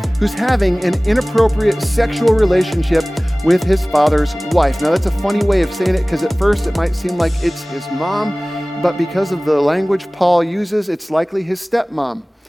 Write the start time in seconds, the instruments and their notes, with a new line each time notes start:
Already playing: string section A4
0.04 string section D3 D4 F5, kick, closed hi-hat
0.15 closed hi-hat
0.37 closed hi-hat
0.48 kick, closed hi-hat
0.60 closed hi-hat
0.82 closed hi-hat
0.93 kick, closed hi-hat
1.04 closed hi-hat
1.16 closed hi-hat
1.21 closed hi-hat
1.27 closed hi-hat
1.38 kick, closed hi-hat
1.49 closed hi-hat
1.60 closed hi-hat
1.72 closed hi-hat
1.83 string section G4, kick, closed hi-hat
1.94 closed hi-hat
2.16 closed hi-hat
2.28 kick, closed hi-hat
2.39 closed hi-hat
2.61 closed hi-hat
2.72 kick, closed hi-hat
2.84 closed hi-hat
2.95 closed hi-hat
3.00 closed hi-hat
3.06 closed hi-hat
3.17 kick, closed hi-hat
3.28 closed hi-hat
3.40 closed hi-hat
3.51 closed hi-hat
3.62 string section G3 D4 A#4, kick, closed hi-hat
3.73 closed hi-hat
3.95 closed hi-hat
4.07 kick, closed hi-hat
4.18 closed hi-hat
4.40 closed hi-hat
4.51 kick, closed hi-hat
4.63 closed hi-hat
4.74 closed hi-hat
4.79 closed hi-hat
4.85 closed hi-hat
4.96 kick, closed hi-hat
5.07 closed hi-hat
5.19 closed hi-hat
5.30 closed hi-hat
5.41 kick, closed hi-hat
5.52 closed hi-hat
5.63 closed hi-hat
5.75 closed hi-hat
5.86 kick, closed hi-hat
5.97 closed hi-hat
6.08 closed hi-hat
6.19 closed hi-hat
6.30 kick, closed hi-hat
6.42 closed hi-hat
6.53 kick, closed hi-hat
6.58 closed hi-hat
6.64 closed hi-hat
6.75 kick, closed hi-hat
6.86 closed hi-hat
6.98 closed hi-hat
7.09 closed hi-hat
7.20 string section D3 D4 A4 F5, kick, crash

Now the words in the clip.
who's having an inappropriate sexual relationship with his father's wife. Now, that's a funny way of saying it because at first it might seem like it's his mom, but because of the language Paul uses, it's likely his stepmom.